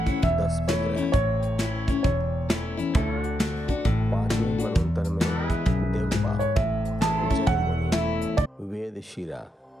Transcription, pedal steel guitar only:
0.00 2.91 E4 medium
0.00 2.91 A4 medium
0.00 2.92 C#5 medium
2.95 3.20 E4 medium
2.95 4.75 A4 medium
2.95 3.17 C#5 medium
3.17 4.74 F#4 medium
3.17 4.75 D5 medium
5.22 5.47 F#4 medium
5.22 5.47 A4 medium
5.22 5.48 D5 medium
5.47 6.56 G#4 medium
5.47 6.56 B4 medium
5.47 6.57 E5 medium
7.02 7.22 G#4 medium
7.02 7.28 B4 medium
7.02 8.38 E5 medium
7.22 8.37 A4 medium
7.28 8.37 C#5 medium

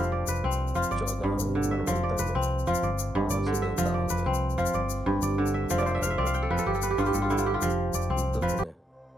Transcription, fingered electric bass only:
0.00 0.23 F1 medium
0.28 0.42 F1 medium
0.44 0.71 C2 loud
0.75 0.82 F1 medium
0.91 1.19 G1 medium
1.23 1.37 G1 medium
1.39 1.81 G1 loud
1.88 2.15 F1 medium
2.19 2.33 F1 medium
2.36 2.63 C2 loud
2.67 2.74 F1 medium
2.83 3.11 G1 medium
3.15 3.29 G1 medium
3.30 3.72 G1 loud
3.78 4.06 F1 medium
4.10 4.24 F1 medium
4.26 4.54 C2 loud
4.58 4.65 F1 medium
4.74 5.02 G1 medium
5.06 5.20 G1 medium
5.22 5.64 G1 loud
5.71 5.98 F1 medium
6.02 6.16 F1 medium
6.18 6.46 C2 loud
6.50 6.57 F1 medium
6.66 6.94 G1 medium
6.98 7.12 G1 medium
7.14 7.56 G1 medium
7.62 7.90 F1 medium
7.94 8.08 F1 medium
8.10 8.38 C2 loud
8.41 8.48 F1 medium
8.58 8.64 G1 medium

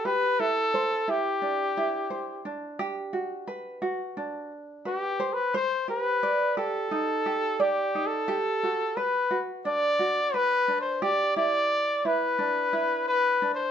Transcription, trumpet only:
0.05 0.41 B4 loud
0.40 1.12 A4 medium
1.10 2.46 G4 medium
4.87 5.35 G4 medium
5.33 5.55 B4 medium
5.56 5.87 C5 medium
5.90 6.54 B4 medium
6.57 7.62 A4 medium
7.61 8.08 G4 medium
8.06 8.98 A4 medium
8.96 9.39 B4 medium
9.66 10.36 D5 medium
10.35 10.80 B4 medium
10.80 11.03 C5 medium
11.02 11.36 D5 loud
11.36 12.07 D5 medium
12.06 13.07 B4 medium
13.08 13.50 B4 medium
13.55 13.70 C5 medium

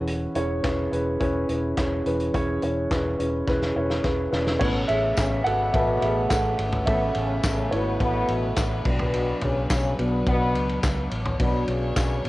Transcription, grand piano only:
0.00 0.60 E3 medium
0.00 0.28 C#4 medium
0.00 0.28 E4 medium
0.00 0.28 G#4 medium
0.00 0.29 B4 medium
0.35 0.60 C#4 medium
0.35 0.60 E4 medium
0.35 0.60 G#4 medium
0.35 0.61 C#5 medium
0.63 0.88 C#4 medium
0.63 0.88 E4 medium
0.63 0.89 G#4 medium
0.63 0.89 B4 medium
0.92 1.17 C#4 medium
0.92 1.17 E4 medium
0.92 1.17 G#4 medium
0.92 1.17 B4 medium
1.20 1.45 C#4 medium
1.20 1.45 E4 medium
1.20 1.45 G#4 medium
1.20 1.46 B4 medium
1.49 1.73 C#4 medium
1.49 1.74 E4 medium
1.49 1.74 G#4 medium
1.49 1.74 B4 medium
1.77 2.02 C#4 medium
1.77 2.02 E4 medium
1.77 2.02 G#4 medium
1.77 2.02 C#5 medium
2.05 2.87 E3 medium
2.05 2.30 C#4 medium
2.05 2.30 E4 medium
2.05 2.30 G#4 medium
2.05 2.31 B4 medium
2.33 2.58 C#4 medium
2.33 2.59 E4 medium
2.33 2.59 G#4 medium
2.33 2.59 C#5 loud
2.62 2.87 C#4 medium
2.62 2.87 E4 medium
2.62 2.87 G#4 medium
2.62 2.87 C#5 medium
2.90 3.15 C#4 medium
2.90 3.15 E4 medium
2.90 3.16 G#4 medium
2.90 3.16 B4 medium
3.19 3.44 C#4 medium
3.19 3.44 E4 medium
3.19 3.44 G#4 medium
3.19 3.44 B4 medium
3.47 3.72 C#4 medium
3.47 3.72 E4 medium
3.47 3.72 G#4 medium
3.47 3.73 B4 loud
3.75 4.00 C#4 medium
3.75 4.00 E4 medium
3.75 4.00 G#4 medium
3.75 4.01 C#5 medium
4.03 4.28 C#4 medium
4.03 4.29 E4 medium
4.03 4.29 G#4 medium
4.03 4.29 B4 medium
4.31 4.57 C#4 medium
4.31 4.40 D4 soft
4.31 4.57 E4 medium
4.31 4.57 G#4 medium
4.31 4.57 B4 medium
4.59 6.83 A3 soft
4.59 6.83 B3 soft
4.59 6.84 C#4 medium
4.59 4.68 E4 medium
4.59 4.66 C#5 medium
4.88 5.42 G#4 medium
4.88 5.47 E5 loud
5.44 5.73 A4 medium
5.44 5.74 F#5 loud
5.73 6.01 A4 medium
5.73 6.00 E5 medium
6.01 6.29 G#4 medium
6.01 6.31 E5 medium
6.29 6.84 A4 medium
6.29 6.88 F#5 medium
6.86 7.68 A3 medium
6.86 7.68 B3 soft
6.86 7.68 C#4 medium
6.86 7.68 A4 medium
6.86 7.74 E5 loud
7.71 8.82 E4 medium
7.71 8.81 C#5 medium
8.85 9.97 F#3 soft
8.85 9.97 B3 soft
8.85 9.98 D4 medium
9.99 10.24 F#3 soft
9.99 10.24 B3 soft
9.99 10.24 D4 medium
11.40 12.29 F#3 medium
11.40 12.29 B3 soft
11.40 12.29 D4 medium

